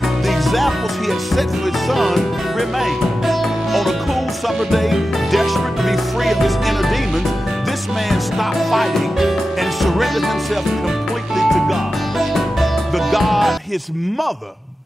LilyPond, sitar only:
\new Staff \with { instrumentName = "Sitar" } { \time 4/4 \key a \mixolydian \tempo 4 = 141 b8 dis'4 fis'4 r4. | a'8 g'8~ \tuplet 3/2 { g'8 g'16 fis'8.~ } fis'4. e'8~ | e'8 cis'4. r2 | a'8 g'4 fis'4 e'8 g'8 d'8~ |
d'2~ d'8 r4. | e'8 fis'4 g'4 a'4 d'8~ | d'2. r4 | d'8 e'8 fis'8 e'4 d'4 b8 | }